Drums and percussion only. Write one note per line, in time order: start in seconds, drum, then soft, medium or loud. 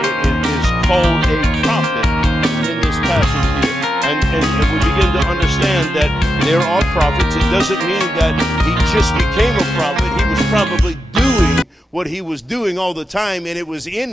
0.04 closed hi-hat medium
0.24 kick medium
0.24 closed hi-hat medium
0.44 snare medium
0.44 closed hi-hat medium
0.64 kick medium
0.64 closed hi-hat medium
0.83 kick loud
0.83 closed hi-hat medium
1.03 kick medium
1.03 closed hi-hat medium
1.24 kick loud
1.24 closed hi-hat medium
1.44 kick medium
1.44 closed hi-hat medium
1.64 snare loud
1.64 closed hi-hat medium
1.84 closed hi-hat medium
2.04 kick loud
2.04 closed hi-hat medium
2.24 kick medium
2.24 closed hi-hat medium
2.44 snare loud
2.44 closed hi-hat medium
2.64 closed hi-hat medium
2.83 kick loud
2.83 closed hi-hat medium
3.05 snare medium
3.16 floor tom medium
3.23 kick loud
3.23 closed hi-hat medium
3.23 crash medium
3.43 kick medium
3.43 closed hi-hat medium
3.62 snare loud
3.62 closed hi-hat medium
3.82 closed hi-hat medium
4.02 closed hi-hat medium
4.22 kick medium
4.22 snare soft
4.22 closed hi-hat medium
4.41 snare medium
4.41 closed hi-hat medium
4.62 kick medium
4.62 snare soft
4.62 closed hi-hat medium
4.82 kick medium
4.82 snare soft
4.82 closed hi-hat medium
5.01 kick medium
5.01 closed hi-hat medium
5.22 kick loud
5.22 closed hi-hat medium
5.42 kick medium
5.42 closed hi-hat medium
5.62 snare medium
5.62 closed hi-hat medium
5.82 closed hi-hat medium
6.02 kick loud
6.02 closed hi-hat medium
6.22 kick medium
6.22 snare soft
6.22 closed hi-hat medium
6.41 snare loud
6.41 closed hi-hat medium
6.62 closed hi-hat medium
6.81 kick medium
6.81 snare soft
6.81 closed hi-hat medium
7.01 kick medium
7.01 closed hi-hat medium
7.21 kick loud
7.21 closed hi-hat medium
7.41 kick medium
7.41 snare soft
7.41 closed hi-hat medium
7.60 snare loud
7.60 closed hi-hat medium
7.81 closed hi-hat medium
8.01 closed hi-hat medium
8.21 kick medium
8.21 closed hi-hat medium
8.40 snare medium
8.40 closed hi-hat medium
8.60 kick medium
8.60 snare soft
8.60 closed hi-hat medium
8.80 kick medium
8.80 closed hi-hat medium
9.00 kick medium
9.00 closed hi-hat medium
9.20 kick loud
9.20 closed hi-hat medium
9.39 kick medium
9.39 snare soft
9.39 closed hi-hat medium
9.59 snare loud
9.59 closed hi-hat medium
9.79 snare soft
9.79 closed hi-hat medium
9.98 kick loud
9.98 snare soft
9.98 closed hi-hat medium
10.19 kick medium
10.19 closed hi-hat medium
10.39 snare medium
10.39 closed hi-hat medium
10.58 closed hi-hat medium
10.79 kick medium
10.79 crash medium
11.18 kick loud
11.18 crash loud
11.38 kick medium
11.38 closed hi-hat medium
11.58 snare loud
11.58 closed hi-hat medium